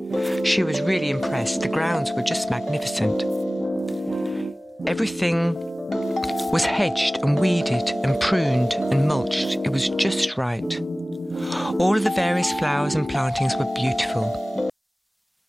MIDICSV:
0, 0, Header, 1, 3, 480
1, 0, Start_track
1, 0, Key_signature, -1, "major"
1, 0, Tempo, 722892
1, 84, Time_signature, 4, 2, 24, 8
1, 9761, End_track
2, 0, Start_track
2, 0, Title_t, "Kalimba"
2, 0, Program_c, 0, 108
2, 91, Note_on_c, 0, 72, 77
2, 492, Note_on_c, 0, 74, 88
2, 497, Note_off_c, 0, 72, 0
2, 816, Note_on_c, 0, 76, 102
2, 819, Note_off_c, 0, 74, 0
2, 1255, Note_off_c, 0, 76, 0
2, 1263, Note_on_c, 0, 76, 73
2, 1289, Note_off_c, 0, 76, 0
2, 1291, Note_on_c, 0, 77, 108
2, 1533, Note_on_c, 0, 76, 97
2, 1535, Note_off_c, 0, 77, 0
2, 1752, Note_off_c, 0, 76, 0
2, 1773, Note_on_c, 0, 74, 82
2, 2012, Note_on_c, 0, 72, 82
2, 2016, Note_off_c, 0, 74, 0
2, 2942, Note_off_c, 0, 72, 0
2, 3931, Note_on_c, 0, 76, 94
2, 4090, Note_off_c, 0, 76, 0
2, 4093, Note_on_c, 0, 79, 97
2, 4164, Note_off_c, 0, 79, 0
2, 4173, Note_on_c, 0, 77, 92
2, 4368, Note_off_c, 0, 77, 0
2, 4376, Note_on_c, 0, 77, 71
2, 4406, Note_off_c, 0, 77, 0
2, 4414, Note_on_c, 0, 76, 91
2, 4895, Note_on_c, 0, 74, 96
2, 4903, Note_off_c, 0, 76, 0
2, 5052, Note_off_c, 0, 74, 0
2, 5054, Note_on_c, 0, 76, 77
2, 5132, Note_off_c, 0, 76, 0
2, 5137, Note_on_c, 0, 77, 92
2, 5242, Note_off_c, 0, 77, 0
2, 5376, Note_on_c, 0, 74, 87
2, 5530, Note_on_c, 0, 76, 94
2, 5533, Note_off_c, 0, 74, 0
2, 5602, Note_off_c, 0, 76, 0
2, 5613, Note_on_c, 0, 77, 82
2, 5855, Note_on_c, 0, 75, 81
2, 5856, Note_off_c, 0, 77, 0
2, 6303, Note_off_c, 0, 75, 0
2, 8006, Note_on_c, 0, 79, 91
2, 8249, Note_on_c, 0, 81, 92
2, 8252, Note_off_c, 0, 79, 0
2, 8727, Note_on_c, 0, 77, 101
2, 8741, Note_off_c, 0, 81, 0
2, 8873, Note_off_c, 0, 77, 0
2, 8881, Note_on_c, 0, 79, 88
2, 8966, Note_off_c, 0, 79, 0
2, 8968, Note_on_c, 0, 76, 89
2, 9208, Note_on_c, 0, 77, 90
2, 9213, Note_off_c, 0, 76, 0
2, 9362, Note_on_c, 0, 76, 90
2, 9369, Note_off_c, 0, 77, 0
2, 9438, Note_off_c, 0, 76, 0
2, 9444, Note_on_c, 0, 74, 77
2, 9667, Note_off_c, 0, 74, 0
2, 9683, Note_on_c, 0, 72, 82
2, 9761, Note_off_c, 0, 72, 0
2, 9761, End_track
3, 0, Start_track
3, 0, Title_t, "Tine electric piano"
3, 0, Program_c, 1, 4
3, 0, Control_c, 1, 64, 127
3, 0, Note_on_c, 1, 55, 94
3, 0, Note_on_c, 1, 60, 79
3, 0, Note_on_c, 1, 65, 94
3, 0, Note_on_c, 1, 67, 84
3, 0, Note_on_c, 1, 69, 107
3, 71, Note_off_c, 1, 55, 0
3, 71, Note_on_c, 1, 55, 108
3, 81, Note_off_c, 1, 60, 0
3, 81, Note_on_c, 1, 60, 84
3, 88, Note_on_c, 1, 64, 101
3, 94, Control_c, 1, 64, 0
3, 96, Note_off_c, 1, 65, 0
3, 98, Note_off_c, 1, 67, 0
3, 100, Note_off_c, 1, 69, 0
3, 100, Note_on_c, 1, 65, 84
3, 108, Note_on_c, 1, 69, 120
3, 212, Control_c, 1, 64, 127
3, 738, Note_off_c, 1, 55, 0
3, 743, Note_off_c, 1, 60, 0
3, 746, Note_off_c, 1, 64, 0
3, 752, Note_off_c, 1, 65, 0
3, 756, Note_off_c, 1, 69, 0
3, 789, Note_on_c, 1, 55, 80
3, 799, Note_on_c, 1, 60, 76
3, 806, Note_on_c, 1, 64, 76
3, 816, Note_on_c, 1, 65, 77
3, 825, Note_on_c, 1, 72, 92
3, 1021, Note_off_c, 1, 55, 0
3, 1029, Note_on_c, 1, 55, 81
3, 1037, Note_on_c, 1, 58, 79
3, 1041, Note_off_c, 1, 60, 0
3, 1045, Note_off_c, 1, 64, 0
3, 1048, Note_on_c, 1, 62, 85
3, 1049, Note_off_c, 1, 65, 0
3, 1052, Control_c, 1, 64, 0
3, 1055, Note_off_c, 1, 72, 0
3, 1057, Note_on_c, 1, 65, 72
3, 1063, Note_on_c, 1, 69, 91
3, 1164, Control_c, 1, 64, 127
3, 1917, Note_off_c, 1, 55, 0
3, 1921, Note_off_c, 1, 58, 0
3, 1926, Note_off_c, 1, 62, 0
3, 1931, Note_off_c, 1, 65, 0
3, 1934, Note_off_c, 1, 69, 0
3, 1983, Note_on_c, 1, 55, 106
3, 1992, Note_on_c, 1, 60, 90
3, 2002, Note_on_c, 1, 63, 101
3, 2010, Note_on_c, 1, 65, 103
3, 2012, Control_c, 1, 64, 0
3, 2019, Note_on_c, 1, 70, 100
3, 2141, Control_c, 1, 64, 127
3, 2334, Note_off_c, 1, 55, 0
3, 2338, Note_off_c, 1, 60, 0
3, 2343, Note_off_c, 1, 63, 0
3, 2348, Note_off_c, 1, 65, 0
3, 2352, Note_off_c, 1, 70, 0
3, 2381, Note_on_c, 1, 55, 84
3, 2391, Note_on_c, 1, 60, 66
3, 2399, Note_on_c, 1, 63, 68
3, 2409, Note_on_c, 1, 65, 74
3, 2416, Note_on_c, 1, 72, 86
3, 2684, Note_off_c, 1, 55, 0
3, 2689, Note_off_c, 1, 60, 0
3, 2693, Note_off_c, 1, 63, 0
3, 2698, Note_off_c, 1, 65, 0
3, 2701, Note_off_c, 1, 72, 0
3, 2701, Note_on_c, 1, 55, 81
3, 2710, Note_on_c, 1, 60, 74
3, 2719, Note_on_c, 1, 63, 78
3, 2727, Note_on_c, 1, 65, 77
3, 2737, Note_on_c, 1, 72, 94
3, 2953, Note_off_c, 1, 55, 0
3, 2957, Note_off_c, 1, 60, 0
3, 2962, Note_off_c, 1, 63, 0
3, 2966, Note_off_c, 1, 65, 0
3, 2970, Note_off_c, 1, 72, 0
3, 2972, Control_c, 1, 64, 0
3, 3079, Control_c, 1, 64, 127
3, 3182, Note_on_c, 1, 53, 77
3, 3192, Note_on_c, 1, 60, 73
3, 3201, Note_on_c, 1, 62, 72
3, 3209, Note_on_c, 1, 64, 78
3, 3219, Note_on_c, 1, 69, 81
3, 3451, Note_off_c, 1, 69, 0
3, 3605, Note_on_c, 1, 72, 68
3, 3609, Note_on_c, 1, 69, 58
3, 3633, Note_off_c, 1, 53, 0
3, 3638, Note_off_c, 1, 60, 0
3, 3643, Note_off_c, 1, 62, 0
3, 3647, Note_off_c, 1, 64, 0
3, 3681, Note_off_c, 1, 72, 0
3, 3684, Note_off_c, 1, 69, 0
3, 3688, Note_on_c, 1, 76, 74
3, 3692, Note_on_c, 1, 72, 55
3, 3836, Note_off_c, 1, 76, 0
3, 3839, Note_off_c, 1, 72, 0
3, 3840, Note_on_c, 1, 74, 64
3, 3910, Note_on_c, 1, 55, 98
3, 3920, Note_on_c, 1, 60, 95
3, 3929, Note_on_c, 1, 64, 102
3, 3934, Control_c, 1, 64, 0
3, 3938, Note_on_c, 1, 65, 95
3, 3948, Note_on_c, 1, 69, 123
3, 4059, Control_c, 1, 64, 127
3, 4069, Note_off_c, 1, 74, 0
3, 4176, Note_off_c, 1, 69, 0
3, 4564, Note_on_c, 1, 79, 66
3, 4567, Note_on_c, 1, 76, 59
3, 4577, Note_off_c, 1, 55, 0
3, 4582, Note_off_c, 1, 60, 0
3, 4587, Note_off_c, 1, 64, 0
3, 4591, Note_off_c, 1, 65, 0
3, 4641, Note_off_c, 1, 79, 0
3, 4643, Note_off_c, 1, 76, 0
3, 4650, Note_on_c, 1, 76, 77
3, 4653, Note_on_c, 1, 72, 57
3, 4797, Note_off_c, 1, 76, 0
3, 4799, Note_off_c, 1, 72, 0
3, 4808, Note_on_c, 1, 72, 59
3, 4814, Note_on_c, 1, 69, 56
3, 4870, Note_on_c, 1, 55, 91
3, 4880, Note_on_c, 1, 58, 85
3, 4888, Note_on_c, 1, 62, 77
3, 4893, Control_c, 1, 64, 0
3, 4898, Note_off_c, 1, 69, 0
3, 4898, Note_on_c, 1, 65, 87
3, 4906, Note_on_c, 1, 69, 97
3, 5018, Control_c, 1, 64, 127
3, 5034, Note_off_c, 1, 72, 0
3, 5367, Note_on_c, 1, 70, 70
3, 5371, Note_on_c, 1, 67, 57
3, 5375, Note_off_c, 1, 69, 0
3, 5516, Note_off_c, 1, 70, 0
3, 5518, Note_off_c, 1, 67, 0
3, 5534, Note_on_c, 1, 72, 76
3, 5538, Note_on_c, 1, 69, 66
3, 5606, Note_off_c, 1, 72, 0
3, 5606, Note_on_c, 1, 74, 64
3, 5608, Note_off_c, 1, 69, 0
3, 5610, Note_on_c, 1, 70, 64
3, 5756, Note_off_c, 1, 74, 0
3, 5757, Note_off_c, 1, 55, 0
3, 5758, Note_off_c, 1, 70, 0
3, 5762, Note_off_c, 1, 58, 0
3, 5767, Note_off_c, 1, 62, 0
3, 5771, Note_off_c, 1, 65, 0
3, 5777, Note_on_c, 1, 77, 65
3, 5780, Note_on_c, 1, 74, 51
3, 5829, Note_on_c, 1, 55, 116
3, 5837, Note_on_c, 1, 60, 89
3, 5844, Note_on_c, 1, 63, 93
3, 5851, Control_c, 1, 64, 0
3, 5854, Note_on_c, 1, 65, 94
3, 5864, Note_on_c, 1, 70, 112
3, 5958, Control_c, 1, 64, 127
3, 5998, Note_off_c, 1, 77, 0
3, 6000, Note_off_c, 1, 74, 0
3, 6177, Note_off_c, 1, 55, 0
3, 6181, Note_off_c, 1, 60, 0
3, 6185, Note_off_c, 1, 63, 0
3, 6190, Note_off_c, 1, 65, 0
3, 6195, Note_off_c, 1, 70, 0
3, 6227, Note_on_c, 1, 55, 79
3, 6236, Note_on_c, 1, 60, 69
3, 6246, Note_on_c, 1, 63, 76
3, 6255, Note_on_c, 1, 65, 78
3, 6265, Note_on_c, 1, 72, 76
3, 6526, Note_off_c, 1, 55, 0
3, 6531, Note_off_c, 1, 60, 0
3, 6536, Note_off_c, 1, 63, 0
3, 6541, Note_off_c, 1, 65, 0
3, 6545, Note_on_c, 1, 55, 92
3, 6546, Note_off_c, 1, 72, 0
3, 6554, Note_on_c, 1, 60, 70
3, 6563, Note_on_c, 1, 63, 69
3, 6573, Note_on_c, 1, 65, 76
3, 6582, Note_on_c, 1, 70, 100
3, 6794, Note_off_c, 1, 55, 0
3, 6799, Note_off_c, 1, 60, 0
3, 6803, Note_off_c, 1, 63, 0
3, 6809, Note_off_c, 1, 65, 0
3, 6811, Control_c, 1, 64, 0
3, 6813, Note_off_c, 1, 70, 0
3, 6930, Control_c, 1, 64, 127
3, 7024, Note_on_c, 1, 52, 63
3, 7035, Note_on_c, 1, 60, 72
3, 7044, Note_on_c, 1, 62, 81
3, 7052, Note_on_c, 1, 64, 73
3, 7061, Note_on_c, 1, 69, 87
3, 7067, Note_on_c, 1, 53, 79
3, 7091, Note_off_c, 1, 52, 0
3, 7480, Note_off_c, 1, 60, 0
3, 7484, Note_off_c, 1, 62, 0
3, 7488, Note_off_c, 1, 64, 0
3, 7493, Note_off_c, 1, 69, 0
3, 7496, Note_off_c, 1, 53, 0
3, 7506, Note_on_c, 1, 53, 70
3, 7515, Note_on_c, 1, 60, 73
3, 7523, Note_on_c, 1, 62, 71
3, 7533, Note_on_c, 1, 64, 74
3, 7541, Note_on_c, 1, 72, 82
3, 7735, Note_off_c, 1, 53, 0
3, 7740, Note_off_c, 1, 60, 0
3, 7744, Note_off_c, 1, 62, 0
3, 7748, Note_off_c, 1, 64, 0
3, 7751, Note_on_c, 1, 55, 81
3, 7752, Note_off_c, 1, 72, 0
3, 7760, Note_on_c, 1, 60, 83
3, 7767, Note_on_c, 1, 64, 83
3, 7773, Control_c, 1, 64, 0
3, 7776, Note_on_c, 1, 65, 77
3, 7788, Note_on_c, 1, 69, 102
3, 7904, Control_c, 1, 64, 127
3, 8418, Note_off_c, 1, 55, 0
3, 8422, Note_off_c, 1, 60, 0
3, 8426, Note_off_c, 1, 64, 0
3, 8430, Note_off_c, 1, 65, 0
3, 8436, Note_off_c, 1, 69, 0
3, 8465, Note_on_c, 1, 55, 80
3, 8475, Note_on_c, 1, 60, 69
3, 8483, Note_on_c, 1, 64, 70
3, 8492, Note_on_c, 1, 65, 66
3, 8501, Note_on_c, 1, 67, 73
3, 8714, Note_off_c, 1, 55, 0
3, 8720, Note_off_c, 1, 60, 0
3, 8724, Note_off_c, 1, 64, 0
3, 8728, Note_off_c, 1, 65, 0
3, 8732, Note_off_c, 1, 67, 0
3, 8733, Control_c, 1, 64, 0
3, 8852, Control_c, 1, 64, 127
3, 8946, Note_on_c, 1, 55, 66
3, 8955, Note_on_c, 1, 58, 65
3, 8964, Note_on_c, 1, 62, 62
3, 8974, Note_on_c, 1, 65, 58
3, 8983, Note_on_c, 1, 69, 76
3, 9615, Note_off_c, 1, 55, 0
3, 9620, Note_off_c, 1, 58, 0
3, 9624, Note_off_c, 1, 62, 0
3, 9630, Note_off_c, 1, 65, 0
3, 9634, Note_off_c, 1, 69, 0
3, 9666, Note_on_c, 1, 55, 87
3, 9674, Note_on_c, 1, 60, 77
3, 9684, Note_on_c, 1, 63, 85
3, 9692, Control_c, 1, 64, 0
3, 9692, Note_on_c, 1, 65, 76
3, 9701, Note_on_c, 1, 70, 99
3, 9761, Note_off_c, 1, 55, 0
3, 9761, Note_off_c, 1, 60, 0
3, 9761, Note_off_c, 1, 63, 0
3, 9761, Note_off_c, 1, 65, 0
3, 9761, Note_off_c, 1, 70, 0
3, 9761, End_track
0, 0, End_of_file